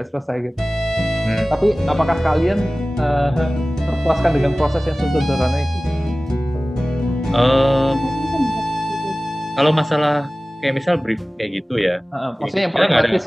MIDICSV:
0, 0, Header, 1, 4, 480
1, 0, Start_track
1, 0, Key_signature, 3, "major"
1, 0, Tempo, 398936
1, 699, Time_signature, 4, 2, 24, 8
1, 5021, Tempo, 418118
1, 6941, Tempo, 467290
1, 8381, Tempo, 497100
1, 14006, End_track
2, 0, Start_track
2, 0, Title_t, "Fiddle"
2, 0, Program_c, 0, 110
2, 700, Note_on_c, 0, 76, 110
2, 1648, Note_on_c, 0, 73, 85
2, 1666, Note_off_c, 0, 76, 0
2, 2123, Note_off_c, 0, 73, 0
2, 2130, Note_on_c, 0, 73, 87
2, 2374, Note_on_c, 0, 71, 80
2, 2392, Note_off_c, 0, 73, 0
2, 3335, Note_off_c, 0, 71, 0
2, 4555, Note_on_c, 0, 76, 85
2, 5487, Note_on_c, 0, 74, 85
2, 5504, Note_off_c, 0, 76, 0
2, 5957, Note_on_c, 0, 78, 93
2, 5974, Note_off_c, 0, 74, 0
2, 6206, Note_on_c, 0, 80, 95
2, 6223, Note_off_c, 0, 78, 0
2, 7172, Note_off_c, 0, 80, 0
2, 8379, Note_on_c, 0, 81, 94
2, 11961, Note_off_c, 0, 81, 0
2, 14006, End_track
3, 0, Start_track
3, 0, Title_t, "Steel-string acoustic guitar"
3, 0, Program_c, 1, 25
3, 701, Note_on_c, 1, 45, 81
3, 1166, Note_on_c, 1, 52, 56
3, 1177, Note_on_c, 1, 57, 56
3, 1184, Note_on_c, 1, 61, 60
3, 1191, Note_on_c, 1, 64, 64
3, 1611, Note_off_c, 1, 45, 0
3, 1628, Note_off_c, 1, 52, 0
3, 1633, Note_off_c, 1, 57, 0
3, 1636, Note_off_c, 1, 61, 0
3, 1640, Note_off_c, 1, 64, 0
3, 1658, Note_on_c, 1, 40, 84
3, 2135, Note_on_c, 1, 52, 58
3, 2142, Note_on_c, 1, 57, 54
3, 2151, Note_on_c, 1, 61, 62
3, 2158, Note_on_c, 1, 64, 65
3, 2569, Note_off_c, 1, 40, 0
3, 2592, Note_off_c, 1, 52, 0
3, 2595, Note_off_c, 1, 57, 0
3, 2600, Note_off_c, 1, 61, 0
3, 2604, Note_off_c, 1, 64, 0
3, 2615, Note_on_c, 1, 40, 79
3, 3091, Note_on_c, 1, 52, 60
3, 3103, Note_on_c, 1, 56, 67
3, 3109, Note_on_c, 1, 59, 64
3, 3115, Note_on_c, 1, 64, 68
3, 3316, Note_off_c, 1, 64, 0
3, 3324, Note_off_c, 1, 52, 0
3, 3330, Note_off_c, 1, 56, 0
3, 3330, Note_on_c, 1, 64, 51
3, 3333, Note_off_c, 1, 59, 0
3, 3354, Note_on_c, 1, 59, 49
3, 3528, Note_off_c, 1, 40, 0
3, 3564, Note_off_c, 1, 64, 0
3, 3572, Note_on_c, 1, 47, 85
3, 3576, Note_off_c, 1, 59, 0
3, 4043, Note_on_c, 1, 52, 65
3, 4051, Note_on_c, 1, 56, 56
3, 4060, Note_on_c, 1, 59, 58
3, 4067, Note_on_c, 1, 64, 62
3, 4271, Note_off_c, 1, 64, 0
3, 4281, Note_off_c, 1, 52, 0
3, 4285, Note_off_c, 1, 56, 0
3, 4285, Note_on_c, 1, 64, 52
3, 4289, Note_off_c, 1, 59, 0
3, 4311, Note_on_c, 1, 59, 37
3, 4487, Note_off_c, 1, 47, 0
3, 4522, Note_off_c, 1, 64, 0
3, 4535, Note_off_c, 1, 59, 0
3, 4540, Note_on_c, 1, 50, 83
3, 4999, Note_off_c, 1, 50, 0
3, 5014, Note_on_c, 1, 50, 63
3, 5021, Note_on_c, 1, 57, 56
3, 5029, Note_on_c, 1, 62, 67
3, 5037, Note_on_c, 1, 66, 65
3, 5233, Note_off_c, 1, 66, 0
3, 5239, Note_off_c, 1, 50, 0
3, 5243, Note_off_c, 1, 57, 0
3, 5246, Note_on_c, 1, 66, 55
3, 5247, Note_off_c, 1, 62, 0
3, 5271, Note_on_c, 1, 62, 45
3, 5473, Note_off_c, 1, 66, 0
3, 5485, Note_off_c, 1, 62, 0
3, 5488, Note_on_c, 1, 44, 76
3, 5936, Note_off_c, 1, 44, 0
3, 5963, Note_on_c, 1, 42, 83
3, 6420, Note_off_c, 1, 42, 0
3, 6446, Note_on_c, 1, 40, 84
3, 6937, Note_on_c, 1, 52, 52
3, 6944, Note_on_c, 1, 56, 62
3, 6953, Note_on_c, 1, 59, 69
3, 6960, Note_on_c, 1, 64, 71
3, 7154, Note_off_c, 1, 64, 0
3, 7158, Note_off_c, 1, 52, 0
3, 7161, Note_off_c, 1, 56, 0
3, 7166, Note_off_c, 1, 59, 0
3, 7166, Note_on_c, 1, 64, 55
3, 7188, Note_on_c, 1, 59, 46
3, 7356, Note_off_c, 1, 40, 0
3, 7391, Note_off_c, 1, 64, 0
3, 7401, Note_off_c, 1, 59, 0
3, 7406, Note_on_c, 1, 47, 80
3, 7881, Note_on_c, 1, 52, 59
3, 7887, Note_on_c, 1, 56, 59
3, 7893, Note_on_c, 1, 59, 58
3, 7902, Note_on_c, 1, 64, 61
3, 8109, Note_off_c, 1, 64, 0
3, 8118, Note_off_c, 1, 52, 0
3, 8121, Note_off_c, 1, 56, 0
3, 8121, Note_on_c, 1, 64, 48
3, 8124, Note_off_c, 1, 59, 0
3, 8146, Note_on_c, 1, 59, 46
3, 8332, Note_off_c, 1, 47, 0
3, 8367, Note_off_c, 1, 64, 0
3, 8370, Note_on_c, 1, 45, 77
3, 8379, Note_off_c, 1, 59, 0
3, 8380, Note_on_c, 1, 52, 81
3, 8387, Note_on_c, 1, 57, 77
3, 8397, Note_on_c, 1, 61, 81
3, 8402, Note_on_c, 1, 64, 94
3, 11992, Note_off_c, 1, 45, 0
3, 12001, Note_off_c, 1, 52, 0
3, 12008, Note_off_c, 1, 57, 0
3, 12018, Note_off_c, 1, 61, 0
3, 12023, Note_off_c, 1, 64, 0
3, 14006, End_track
4, 0, Start_track
4, 0, Title_t, "Fingered electric bass"
4, 0, Program_c, 2, 33
4, 688, Note_on_c, 2, 33, 82
4, 1080, Note_off_c, 2, 33, 0
4, 1165, Note_on_c, 2, 33, 76
4, 1578, Note_off_c, 2, 33, 0
4, 1655, Note_on_c, 2, 32, 68
4, 2064, Note_off_c, 2, 32, 0
4, 2128, Note_on_c, 2, 30, 70
4, 2540, Note_off_c, 2, 30, 0
4, 2609, Note_on_c, 2, 28, 85
4, 3000, Note_off_c, 2, 28, 0
4, 3091, Note_on_c, 2, 33, 79
4, 3502, Note_off_c, 2, 33, 0
4, 3570, Note_on_c, 2, 35, 76
4, 3981, Note_off_c, 2, 35, 0
4, 4055, Note_on_c, 2, 37, 80
4, 4464, Note_off_c, 2, 37, 0
4, 4531, Note_on_c, 2, 38, 83
4, 4923, Note_off_c, 2, 38, 0
4, 5015, Note_on_c, 2, 35, 85
4, 5412, Note_off_c, 2, 35, 0
4, 5477, Note_on_c, 2, 37, 76
4, 5883, Note_off_c, 2, 37, 0
4, 5954, Note_on_c, 2, 38, 71
4, 6367, Note_off_c, 2, 38, 0
4, 6435, Note_on_c, 2, 40, 89
4, 6841, Note_off_c, 2, 40, 0
4, 6931, Note_on_c, 2, 38, 84
4, 7327, Note_off_c, 2, 38, 0
4, 7389, Note_on_c, 2, 37, 72
4, 7801, Note_off_c, 2, 37, 0
4, 7873, Note_on_c, 2, 35, 77
4, 8301, Note_off_c, 2, 35, 0
4, 8374, Note_on_c, 2, 33, 88
4, 11956, Note_off_c, 2, 33, 0
4, 14006, End_track
0, 0, End_of_file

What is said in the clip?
selesai gitu. Hmm. Tapi apakah kalian uh, terpuaskan dengan proses yang sesederhana itu? Ide kalau masalah kayak misal brief kayak gitu ya Uh, maksudnya yang Kita nggak ada- pragmatis